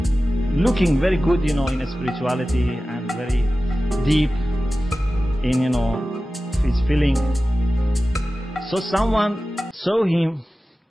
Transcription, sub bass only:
\new Staff \with { instrumentName = "Sub bass" } { \clef bass \time 4/4 \key f \minor \tempo 4 = 74 f,,2 r4 c,8 r8 | f,,2 aes,,8 ees,,8 f,,8 r8 | bes,,2 r4 f,,8 r8 | }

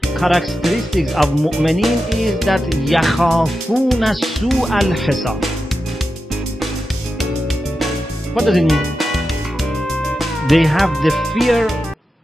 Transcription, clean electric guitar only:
\new Staff \with { instrumentName = "Clean electric guitar" } { \time 4/4 \key f \mixolydian \tempo 4 = 100 <ees' bes' d''>16 r16 <ees' bes' d''>16 <ees' bes' d''>16 <ees' bes' d''>16 r8 <ees' bes' d''>16 r8 <ees' bes' d''>16 r16 <ees' bes' d''>16 r8 <ees' bes' d''>16 | <bes e' aes'>16 r16 <bes e' aes'>16 <bes e' bes'>16 <bes e' aes'>16 r8 <bes e' aes'>16 r8 <bes e' bes'>16 r8. <bes e' aes'>16 <bes e' aes'>16 | <c' ees' aes'>16 r16 <c' ees' aes'>16 <c' ees' aes'>16 <c' ees' aes'>16 r8 <c' ees' aes'>16 r8 <c' ees' aes'>16 r16 <c' ees' aes'>16 r8 <c' ees' aes'>16 | <d' a' cis''>16 r16 <d' a' cis''>16 <d' a' d''>16 <d' a' cis''>16 r8 <d' a' cis''>16 r8 <d' fis' bes'>16 r8. <d' fis' gis'>16 <d' fis' gis'>16 |
<ees' bes' d''>16 r8 <ees' bes' d''>16 r8 <ees' bes' d''>16 <ees' bes' ees''>16 r8 <ees' bes' d''>16 r8. <ees' bes' d''>16 r16 | }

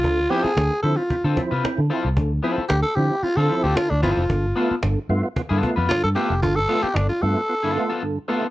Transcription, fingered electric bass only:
\new Staff \with { instrumentName = "Fingered electric bass" } { \clef bass \time 4/4 \key d \dorian \tempo 4 = 113 d,8 r8 d,16 r16 d16 r8 d16 r16 c16 r16 d16 r16 c,16 | d,8 r8 d,16 r16 d16 r8 d16 r16 d,16 r16 d,16 g,,16 f,,16 | g,,8 r8 g,,16 r16 g,16 r8 g,16 r16 f,16 r16 g,16 r16 f,,16 | g,,8 r8 g,,16 r16 g,16 r2 r16 | }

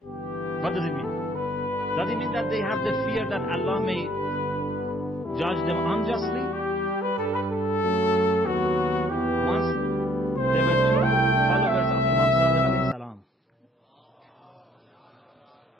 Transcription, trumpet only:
\new Staff \with { instrumentName = "Trumpet" } { \time 4/4 \key g \major \tempo 4 = 93 g'4. a'8 b'4. c''8~ | c''4 a'4 b'4. r8 | e'4. fis'8 g'8. b'16 a'16 b'16 a'8~ | a'4 fis'4 g'4. r8 |
c''4 g''4 e''2 | }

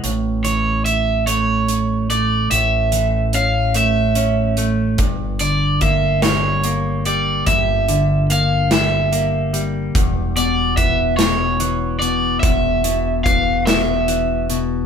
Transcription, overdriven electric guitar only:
\new Staff \with { instrumentName = "Overdriven electric guitar" } { \time 6/8 \key a \phrygian \tempo 4. = 48 r8 cis''8 e''8 cis''4 d''8 | e''4 f''8 e''4 r8 | r8 d''8 e''8 cis''4 d''8 | e''4 f''8 e''4 r8 |
r8 d''8 e''8 cis''4 d''8 | e''4 f''8 e''4 r8 | }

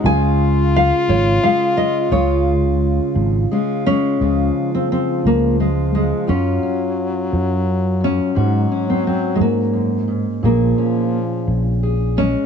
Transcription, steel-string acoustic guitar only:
\new Staff \with { instrumentName = "Steel-string acoustic guitar" } { \clef bass \time 6/8 \key des \major \tempo 4. = 58 << { <aes f'>2 <aes des' f'>8 aes8 | f'2 <aes des' f'>8 aes8 | f'2 f'8 aes8 | f'8 des'2~ des'8 |
ges'8 des'2~ des'8 | aes'8 des'4. aes'8 aes8 | } \\ { des2. | des2. | des2. | ges,2 r8 ges,8 |
aes,4. r8 ges,8 aes,8 | bes,2. | } >> }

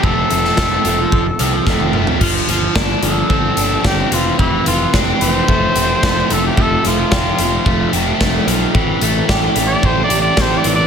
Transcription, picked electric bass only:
\new Staff \with { instrumentName = "Picked electric bass" } { \clef bass \time 4/4 \key f \lydian \tempo 4 = 110 f,,8 f,,8 f,,8 f,,8 f,,8 c,8 f,,4 | g,,8 g,,8 g,,8 g,,8 g,,8 g,,8 g,,8 f,,8 | f,,8 f,,8 f,,8 f,,8 f,,8 f,,8 f,,8 f,,8 | f,,8 f,,8 f,,8 f,,8 f,,8 f,,8 f,,8 b,,8 |
a,,8 a,,8 a,,8 a,,8 a,,8 a,,8 a,,8 a,,8 | }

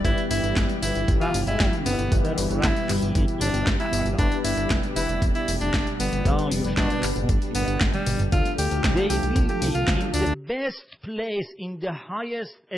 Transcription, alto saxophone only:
\new Staff \with { instrumentName = "Alto saxophone" } { \time 4/4 \key e \phrygian \tempo 4 = 116 e'16 r16 e'8. r16 e'8 r16 f'16 r16 e'8 r16 b8 | r4 e'8 r4 d'8 r16 e'8 r16 | d'16 r16 e'8. r16 e'8 r16 e'16 r16 d'8 r16 b8 | r4 d'8 r4 b8 r16 g8 r16 |
f'16 r16 g'8. r16 g'8 r16 g'16 r16 f'8 r16 d'8 | }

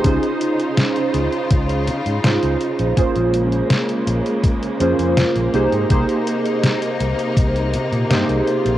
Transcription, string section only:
\new Staff \with { instrumentName = "String section" } { \time 4/4 \key aes \major \tempo 4 = 82 << { <ees' f' c''>1 | <des aes bes>2.~ <des aes bes>8 ees'8~ | ees'2.~ ees'8 f'8 | } \\ { des1 | r2. r8 c8~ | c1 | } >> }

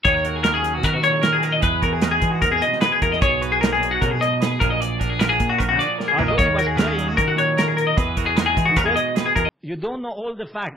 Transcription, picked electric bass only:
\new Staff \with { instrumentName = "Picked electric bass" } { \clef bass \time 4/4 \key dis \phrygian \tempo 4 = 152 dis,2 dis2 | e,8 e,4 e8 e,8 r4 e,8 | b,,2 b,4. ais,,8~ | ais,,8 ais,,4 ais,8 ais,,8 r4 ais,,8 |
dis,2 dis2 | e,8 e,4 e8 e,8 r4 e,8 | }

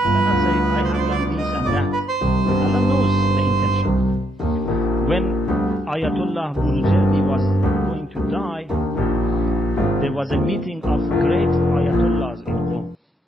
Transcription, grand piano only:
\new Staff \with { instrumentName = "Grand piano" } { \clef bass \time 4/4 \key c \minor \tempo 4 = 111 <g,, g, d g b f'>8 <d, d g b f'>2~ <d, d g b f'>8 <g,, g, d g b f'>8 r8 | <c, c ees g c' g'>8 <g,, g, ees g c' g'>2~ <g,, g, ees g c' g'>8 <c, c ees g c' g'>8 r8 | \key ees \major <ees, ees bes d' g'>8 <bes,, bes, ees bes d' g'>4. <d, d g b g'>8 r8 <d, d g b g'>8 r8 | <c, c ees bes c' g'>8 <g,, g, ees bes c' g'>4. <d, d g bes g'>8 r8 <d, d g bes g'>8 r8 |
<ees, ees bes d' g'>8 <bes,, bes, ees bes d' g'>4. <aes,, aes, ees aes c' f'>8 r8 <ees,, ees, ees aes c' f'>8 r8 | <bes,, bes, d f bes f'>8 <f,, f, d f bes f'>4. <bes,, bes, d f bes f'>8 r8 <f,, f, d f bes f'>8 r8 | }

